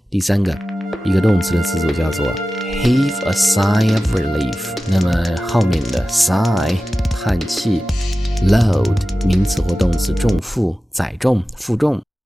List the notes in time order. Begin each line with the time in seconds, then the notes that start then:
0.21 G3 F5, closed hi-hat
0.33 closed hi-hat
0.42 A4, closed hi-hat
0.52 D4, closed hi-hat
0.57 closed hi-hat
0.61 closed hi-hat
0.69 closed hi-hat
0.81 closed hi-hat
0.93 snare, closed hi-hat
1.05 closed hi-hat
1.19 A#4
1.29 closed hi-hat
1.36 F5
1.41 closed hi-hat
1.53 closed hi-hat
1.65 closed hi-hat
1.77 closed hi-hat
1.89 snare, closed hi-hat
2.01 closed hi-hat
2.13 closed hi-hat
2.25 closed hi-hat
2.37 closed hi-hat
2.49 closed hi-hat
2.52 closed hi-hat
2.55 closed hi-hat
2.58 closed hi-hat
2.61 closed hi-hat
2.73 closed hi-hat
2.85 snare, closed hi-hat
2.97 closed hi-hat
3.03 closed hi-hat
3.09 closed hi-hat
3.15 closed hi-hat
3.21 closed hi-hat
3.33 closed hi-hat
3.45 closed hi-hat
3.63 closed hi-hat
3.75 closed hi-hat
3.81 snare, closed hi-hat
3.89 snare
3.93 closed hi-hat
3.97 snare
4.05 A#2, kick, closed hi-hat
4.17 closed hi-hat
4.29 A#3
4.41 closed hi-hat
4.52 C#5, closed hi-hat
4.63 F4, closed hi-hat
4.77 snare, closed hi-hat
4.80 closed hi-hat
4.83 closed hi-hat
4.86 closed hi-hat
4.89 closed hi-hat
4.92 closed hi-hat
4.95 closed hi-hat
4.98 closed hi-hat
5.01 closed hi-hat
5.13 kick, closed hi-hat
5.25 closed hi-hat
5.37 closed hi-hat
5.49 closed hi-hat
5.61 closed hi-hat
5.73 kick, snare, closed hi-hat
5.77 closed hi-hat
5.81 closed hi-hat
5.85 closed hi-hat
5.88 closed hi-hat
5.89 closed hi-hat
5.92 closed hi-hat
5.95 kick, closed hi-hat
5.97 closed hi-hat
6.09 closed hi-hat
6.21 closed hi-hat
6.45 closed hi-hat
6.57 closed hi-hat
6.60 closed hi-hat
6.63 closed hi-hat
6.66 snare, closed hi-hat
6.69 closed hi-hat
6.75 closed hi-hat
6.78 closed hi-hat
6.87 closed hi-hat
6.93 kick, closed hi-hat
6.99 kick
7.05 kick, closed hi-hat
7.11 kick, closed hi-hat
7.29 kick
7.41 snare
7.57 snare
7.89 G1 G3 F5, kick, closed hi-hat, crash
8.01 closed hi-hat
8.13 D4, closed hi-hat
8.21 A4 A#4
8.25 closed hi-hat
8.37 closed hi-hat
8.49 closed hi-hat
8.61 G2, kick, closed hi-hat
8.73 closed hi-hat
8.85 closed hi-hat
8.97 kick, closed hi-hat
9.09 G1, closed hi-hat
9.21 closed hi-hat
9.33 snare, closed hi-hat
9.45 closed hi-hat
9.57 G1, kick, closed hi-hat
9.69 closed hi-hat
9.81 G1, kick, closed hi-hat
9.93 closed hi-hat
10.05 closed hi-hat
10.17 closed hi-hat
10.29 closed hi-hat